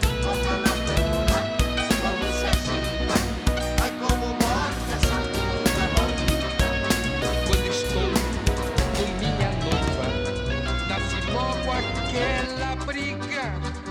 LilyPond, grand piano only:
<<
  \new Staff \with { instrumentName = "Grand piano" } { \time 4/4 \key cis \dorian \tempo 4 = 96 << { r1 | r1 | r1 | r2 r8. <dis'' fis''>16 <e'' gis''>8 <dis'' fis''>16 <cis'' e''>16~ |
<cis'' e''>16 r2. r8. | } \\ { <a b e' b'>8 r16 <a b e' b'>8 r16 <a b e' b'>8. r16 <a b e' b'>4 <b dis' fis' dis''>8~ | <b dis' fis' dis''>8 r16 <b dis' fis' dis''>8 r16 <b dis' fis' dis''>8. r16 <b dis' fis' fis''>4 r8 | <ais dis' fis' cis''>8 r16 <ais dis' fis' cis''>8 r16 <ais dis' fis' ais'>8. r16 <ais dis' fis' cis''>4 <gis dis' fis' b'>8~ | <gis dis' fis' b'>8 r16 <gis dis' fis' b'>8 r16 <gis dis' fis' b'>8 <ais e' fis' cis''>8 r4. |
<b eis' gis' cis''>8 r16 <b eis' gis' cis''>8 r16 <b eis' gis' cis''>16 r16 <b eis' gis' cis''>8 r16 <b eis' gis' ais'>8 r16 <b eis' gis' cis''>16 r16 | } >> }
  \new Staff \with { instrumentName = "Grand piano" } { \clef bass \time 4/4 \key cis \dorian b,4. r2 b,8~ | b,4 r2. | b,4. r2 b,8~ | b,4 r2. |
b,4. r2 r8 | }
>>